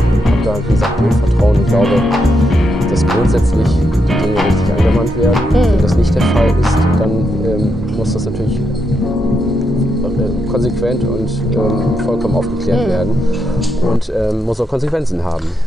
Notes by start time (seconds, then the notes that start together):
Already playing: A#1 C#3 G#3 F4 A#4
0.13 high conga, cabasa
0.25 A#1 A#3 C#4 F4 G#4 C#5, kick, low conga, cabasa
0.55 cabasa
0.70 A#1, low conga, cabasa
0.83 clap, cabasa
0.98 A#2, high conga
1.11 kick, low conga, cabasa
1.27 A#1, cabasa
1.39 kick, cabasa
1.55 low conga, cabasa
1.67 A#2, high conga, cabasa
1.81 A#3 C#4 F4 G#4, cabasa
1.86 C#5
1.97 low conga, cabasa
2.12 clap, cabasa
2.24 C#2, cabasa
2.39 high conga, low conga, cabasa
2.50 D#2 F#3 C#4 D#4 F4 A#4, kick, cabasa
2.81 low conga, cabasa
2.96 D#2, cabasa
3.09 clap, cabasa
3.25 A#1, high conga, low conga
3.37 kick, cabasa
3.53 D#2, cabasa
3.65 kick, low conga, cabasa
3.81 low conga, cabasa
3.93 A#1, high conga, cabasa
4.09 F#3 C#4 D#4 F4 D#5, low conga, cabasa
4.22 cabasa
4.37 F#3 C#4 D#4 F4 A#4, clap, cabasa
4.50 F#2, low conga, cabasa
4.66 high conga, cabasa
4.78 F2 C#3 F3 G#3 B3 C#4 D#4 F4 B4, kick, cabasa
4.94 low conga, cabasa
5.07 cabasa
5.23 F2, cabasa
5.35 clap, low conga, cabasa
5.51 F1, high conga, cabasa
5.63 kick, cabasa
5.79 F2, low conga, cabasa
5.92 kick, cabasa
6.08 low conga, cabasa
6.19 G#3 C#4 D#4 F4 D#5, high conga, low conga, cabasa
6.34 F1 G#3 C#4 D#4 F4 B4, cabasa
6.49 cabasa
6.65 clap, low conga, cabasa
6.77 F2, cabasa
6.93 high conga, cabasa
7.03 G#2 C#3 G#3 B3 F#4 A#4
7.07 C#5
7.21 low conga
7.62 low conga
8.06 low conga
8.47 low conga
8.91 low conga
9.02 A#3 C#4 F4 G#4 A#4 C#5
9.32 low conga
9.76 low conga
10.17 low conga
10.61 low conga
11.02 low conga
11.46 low conga
11.56 F#3 A#3 D#4 F4 F#4 A#4 C#5
11.86 low conga
12.31 low conga
12.72 low conga
13.16 low conga
13.57 low conga
13.82 F2 F3 B3 D#4 G#4 B4
13.86 C#5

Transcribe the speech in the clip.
habe da, wie gesagt, Grundvertrauen und glaube, dass grundsätzlich die Dinge richtig angewandt werden. Wenn das nicht der Fall ist, dann ähm, muss das natürlich äh, konsequent und ähm, vollkommen aufgeklärt werden und ähm, muss auch Konsequenzen haben.